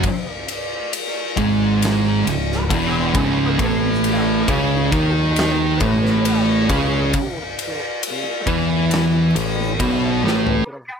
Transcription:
<<
  \new Staff \with { instrumentName = "Distorted electric guitar" } { \clef bass \time 4/4 \key a \lydian \tempo 4 = 68 r4. <gis, gis>4 cis,8 <e, e>8 <cis, cis>8 | <a, a>4 <cis cis'>8 <dis dis'>4 <a, a>4 <cis cis'>8 | r4. <e e'>4 a,8 <b, b>8 <a, a>8 | }
  \new Staff \with { instrumentName = "Distorted electric guitar" } { \clef bass \time 4/4 \key a \lydian r4. <gis, gis>4 cis,8 <e, e>8 <cis, cis>8 | <a, a>4 <cis cis'>8 <dis dis'>4 <a, a>4 <cis cis'>8 | r4. <e e'>4 a,8 <b, b>8 <a, a>8 | }
  \new Staff \with { instrumentName = "Picked electric bass" } { \clef bass \time 4/4 \key a \lydian r4. gis,,4 cis,,8 e,,8 cis,,8 | a,,4 cis,8 dis,4 a,,4 cis,8 | r4. e,4 a,,8 b,,8 a,,8 | }
  \new DrumStaff \with { instrumentName = "Drums" } \drummode { \time 4/4 <bd cymr>8 cymr8 cymr8 <bd cymr>8 <cymr sn>8 cymr16 sn16 <bd cymr>8 <bd cymr>8 | <bd cymr>8 cymr8 <bd cymr>8 <bd cymr>8 <cymr sn>8 <bd cymr>16 sn16 cymr8 <bd cymr>8 | <bd cymr>8 cymr8 cymr8 <bd cymr>8 <cymr sn>8 cymr8 <bd cymr>8 sn16 tomfh16 | }
>>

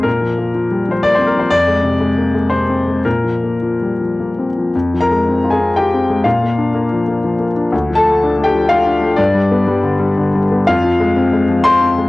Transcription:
<<
  \new Staff \with { instrumentName = "Grand piano" } { \time 3/4 \key f \dorian \tempo 4 = 121 bes'4.~ bes'16 c''16 d''16 c''16 bes'16 c''16 | d''2 c''4 | bes'2~ bes'8 r8 | r8 <bes' bes''>4 <aes' aes''>8 <g' g''>4 |
<f' f''>2~ <f' f''>8 r8 | r8 <a' a''>4 <g' g''>8 <f' f''>4 | <d' d''>2~ <d' d''>8 r8 | <f' f''>2 <c'' c'''>4 | }
  \new Staff \with { instrumentName = "Grand piano" } { \clef bass \time 3/4 \key f \dorian \tuplet 3/2 { bes,8 f8 bes8 f8 g8 f8 bes8 c'8 f8 } | \tuplet 3/2 { f,8 aes8 c8 aes8 bes8 aes8 c8 c'8 aes8 } | \tuplet 3/2 { bes,8 f8 bes8 f8 g8 f8 bes8 c'8 f8 } | \tuplet 3/2 { f,8 f8 aes8 c'8 f'8 c'8 f'8 c'8 aes8 } |
\tuplet 3/2 { bes,8 bes8 d'8 bes8 f8 bes8 f8 bes8 d'8 } | \tuplet 3/2 { d,8 f8 a8 d'8 a8 f8 a8 d'8 a8 } | \tuplet 3/2 { g,8 g8 b8 g8 d8 g8 d8 g8 b8 } | \tuplet 3/2 { f,8 f8 aes8 c'8 aes8 f8 aes8 c'8 aes8 } | }
>>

